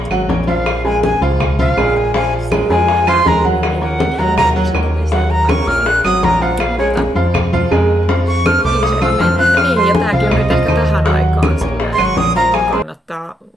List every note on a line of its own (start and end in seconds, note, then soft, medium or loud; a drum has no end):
0.09 0.27 G#1 medium
0.09 0.26 F#3 medium
0.09 0.26 F#4 medium
0.09 0.26 F#5 medium
0.09 high bongo soft
0.09 high conga soft
0.09 claves medium
0.28 1.16 A#1 loud
0.28 0.44 A#3 medium
0.28 0.44 A#4 medium
0.28 0.44 C#5 medium
0.28 high bongo soft
0.28 low bongo medium
0.28 high conga medium
0.47 0.78 F3 medium
0.47 0.78 F4 medium
0.47 0.82 F5 medium
0.47 0.78 F5 medium
0.47 high conga medium
0.66 high bongo medium
0.66 high conga soft
0.66 claves medium
0.85 1.15 G#3 medium
0.85 1.15 G#4 medium
0.85 1.15 A#4 medium
0.85 1.02 G#5 medium
0.85 high bongo soft
0.85 high conga soft
1.03 1.21 G#5 medium
1.03 high bongo medium
1.03 high conga medium
1.21 1.73 C#2 loud
1.21 1.52 F3 medium
1.21 1.52 F4 medium
1.21 1.52 F5 medium
1.21 high bongo soft
1.21 high conga soft
1.40 high bongo medium
1.40 high conga soft
1.40 low conga medium
1.40 claves medium
1.59 1.74 F3 medium
1.59 1.74 F4 medium
1.59 1.74 F5 medium
1.59 1.98 F5 medium
1.59 high bongo soft
1.59 high conga soft
1.59 low conga medium
1.77 2.64 A#1 loud
1.77 2.08 G#3 medium
1.77 2.08 G#4 medium
1.77 2.08 A#4 medium
1.77 high bongo soft
1.77 low bongo medium
1.77 high conga soft
1.77 claves medium
1.96 2.15 G#5 medium
1.96 high conga soft
2.14 2.45 F3 medium
2.14 2.45 F4 medium
2.14 2.45 F5 medium
2.14 2.32 G#5 medium
2.14 high bongo medium
2.14 high conga soft
2.33 high bongo soft
2.33 high conga soft
2.51 2.67 G#3 medium
2.51 2.67 G#4 medium
2.51 2.67 A#4 medium
2.51 high bongo medium
2.51 high conga medium
2.51 claves medium
2.70 3.22 F2 medium
2.70 3.01 G#3 medium
2.70 3.01 G#4 medium
2.70 3.01 A#4 medium
2.70 3.10 G#5 medium
2.70 high bongo soft
2.70 high conga soft
2.88 high bongo medium
2.88 high conga soft
3.07 3.23 F3 medium
3.07 3.23 F4 medium
3.07 3.23 F5 medium
3.07 3.29 C6 loud
3.07 high bongo soft
3.07 high conga soft
3.07 claves medium
3.25 4.13 D#2 loud
3.25 3.41 G#3 medium
3.25 3.41 G#4 medium
3.25 3.41 A#4 medium
3.25 3.45 A#5 loud
3.25 high bongo soft
3.25 low bongo medium
3.25 high conga medium
3.44 3.75 F#3 medium
3.44 3.75 F#4 medium
3.44 3.75 F#5 medium
3.44 high conga medium
3.63 high bongo medium
3.63 high conga soft
3.63 claves medium
3.81 4.12 A#3 medium
3.81 4.12 A#4 medium
3.81 4.12 C#5 medium
3.81 4.20 F#5 medium
3.81 high bongo soft
3.81 high conga soft
4.00 high bongo medium
4.00 high conga loud
4.18 4.70 D#2 medium
4.18 4.49 F#3 medium
4.18 4.49 F#4 medium
4.18 4.50 F#5 medium
4.18 4.37 A#5 medium
4.18 high bongo soft
4.18 high conga soft
4.37 4.48 A#5 loud
4.37 high bongo medium
4.37 high conga soft
4.37 low conga medium
4.37 claves medium
4.56 4.71 F#3 loud
4.56 4.71 F#4 medium
4.56 4.71 F#5 medium
4.56 high bongo soft
4.74 5.61 D#2 loud
4.74 5.05 A#3 medium
4.74 5.05 A#4 medium
4.74 5.05 C#5 medium
4.74 high bongo soft
4.74 low bongo medium
4.74 high conga soft
4.74 claves medium
4.93 high conga soft
5.12 5.42 F#3 medium
5.12 5.42 F#4 medium
5.12 5.32 F#5 medium
5.12 5.43 F#5 medium
5.12 high bongo medium
5.12 high conga soft
5.30 5.51 A#5 loud
5.30 high bongo soft
5.30 high conga soft
5.49 5.64 A#3 medium
5.49 5.64 A#4 medium
5.49 5.65 C#5 medium
5.49 5.69 C#6 medium
5.49 high bongo medium
5.49 high conga loud
5.49 claves medium
5.67 6.02 A#1 loud
5.67 5.98 A#3 medium
5.67 5.98 A#4 medium
5.67 5.98 C#5 medium
5.67 5.88 F6 loud
5.67 high bongo soft
5.67 high conga soft
5.86 6.04 F#6 loud
5.86 high bongo medium
5.86 high conga soft
6.04 6.22 G#1 medium
6.04 6.20 F#3 loud
6.04 6.20 F#4 medium
6.04 6.20 F#5 medium
6.04 6.26 D#6 loud
6.04 high bongo soft
6.04 high conga soft
6.04 claves medium
6.23 7.10 A#1 loud
6.23 6.38 A#3 medium
6.23 6.38 A#4 medium
6.23 6.38 C#5 medium
6.23 6.43 A#5 medium
6.23 high bongo soft
6.23 low bongo medium
6.23 high conga medium
6.42 6.72 F3 medium
6.42 6.72 F4 medium
6.42 6.72 F5 medium
6.42 6.62 F#5 medium
6.60 6.78 F5 medium
6.60 high bongo medium
6.60 high conga soft
6.60 claves medium
6.78 7.09 G#3 medium
6.78 7.09 G#4 medium
6.78 7.10 A#4 medium
6.78 6.90 C#5 medium
6.78 high bongo soft
6.78 high conga soft
6.97 high bongo medium
6.97 high conga medium
7.15 7.67 F2 medium
7.15 7.46 F3 medium
7.15 7.46 F4 medium
7.15 7.46 F5 medium
7.15 high bongo soft
7.15 high conga soft
7.34 high bongo medium
7.34 high conga soft
7.34 low conga medium
7.34 claves medium
7.53 7.68 F3 medium
7.53 7.68 F4 medium
7.53 7.69 F5 loud
7.53 high bongo soft
7.53 high conga soft
7.53 low conga medium
7.71 8.59 F2 loud
7.71 8.02 G#3 medium
7.71 8.02 G#4 medium
7.71 8.02 A#4 medium
7.71 high bongo soft
7.71 low bongo medium
7.71 high conga soft
7.71 claves medium
7.90 high conga soft
8.08 8.39 F3 medium
8.08 8.39 F4 medium
8.08 8.39 F5 medium
8.08 high bongo medium
8.08 high conga soft
8.28 8.48 C#6 medium
8.28 high bongo soft
8.28 high conga soft
8.45 8.61 A3 medium
8.45 8.61 A4 medium
8.45 8.61 C5 medium
8.45 8.64 F6 loud
8.45 high bongo medium
8.45 high conga medium
8.45 claves medium
8.64 9.16 C2 medium
8.64 8.95 A3 medium
8.64 8.95 A4 medium
8.64 8.95 C5 medium
8.64 8.85 D6 loud
8.64 high bongo soft
8.64 high conga soft
8.83 9.04 D#6 medium
8.83 high bongo medium
8.83 high conga soft
9.01 9.17 F3 loud
9.01 9.17 F4 medium
9.01 9.17 F5 loud
9.01 9.22 E6 medium
9.01 high bongo soft
9.01 high conga soft
9.01 claves medium
9.20 10.07 F2 medium
9.20 9.35 A3 medium
9.20 9.35 A4 medium
9.20 9.36 C5 medium
9.20 9.38 F6 medium
9.20 high bongo soft
9.20 low bongo medium
9.20 high conga medium
9.38 9.69 F3 medium
9.38 9.69 F4 medium
9.38 9.69 F5 medium
9.38 9.59 F#6 loud
9.57 9.75 F6 medium
9.57 high bongo medium
9.57 high conga soft
9.57 claves medium
9.76 10.06 A3 medium
9.76 10.06 A4 medium
9.76 10.06 C5 medium
9.76 9.97 C6 medium
9.76 high bongo soft
9.76 high conga soft
9.94 10.12 G#5 medium
9.94 high bongo medium
9.94 high conga medium
10.12 10.64 C2 medium
10.12 10.43 F3 medium
10.12 10.43 F4 medium
10.12 10.34 F5 medium
10.12 10.43 F5 medium
10.12 high bongo soft
10.12 high conga soft
10.31 11.06 D#5 medium
10.31 high bongo medium
10.31 high conga soft
10.31 low conga loud
10.31 claves medium
10.50 10.65 F3 medium
10.50 10.65 F4 medium
10.50 10.65 F5 medium
10.50 high bongo soft
10.50 high conga soft
10.50 low conga medium
10.68 11.55 D#2 medium
10.68 10.99 A3 medium
10.68 10.99 A4 medium
10.68 10.99 C5 medium
10.68 high bongo soft
10.68 low bongo medium
10.68 high conga soft
10.68 claves medium
10.87 high conga soft
11.05 11.36 F#3 medium
11.05 11.36 F#4 medium
11.05 11.36 F#5 medium
11.05 high bongo medium
11.05 high conga soft
11.24 high bongo soft
11.24 high conga soft
11.43 11.58 A#3 medium
11.43 11.58 A#4 medium
11.43 11.58 C#5 medium
11.43 high bongo medium
11.43 high conga loud
11.43 claves medium
11.61 11.95 A#1 loud
11.61 11.91 A#3 medium
11.61 11.92 A#4 medium
11.61 11.92 C#5 medium
11.61 high bongo soft
11.61 high conga soft
11.80 high bongo medium
11.80 high conga soft
11.93 12.07 C6 medium
11.98 12.15 G#1 medium
11.98 12.13 F#3 medium
11.98 12.13 F#4 medium
11.98 12.13 F#5 loud
11.98 high bongo soft
11.98 high conga soft
11.98 claves medium
12.05 12.19 C#6 loud
12.16 12.82 A#1 loud
12.16 12.32 A#3 medium
12.16 12.32 A#4 medium
12.16 12.32 C#5 medium
12.16 12.35 D#6 loud
12.16 high bongo soft
12.16 low bongo medium
12.16 high conga medium
12.36 12.66 F3 medium
12.36 12.66 F4 medium
12.36 12.66 F5 medium
12.36 12.56 A#5 medium
12.54 12.74 G#5 medium
12.54 high bongo medium
12.54 high conga soft
12.54 claves medium
12.72 12.82 G#3 medium
12.72 12.82 G#4 medium
12.72 12.82 A#4 medium
12.72 12.82 C5 medium
12.72 high bongo soft
12.72 high conga soft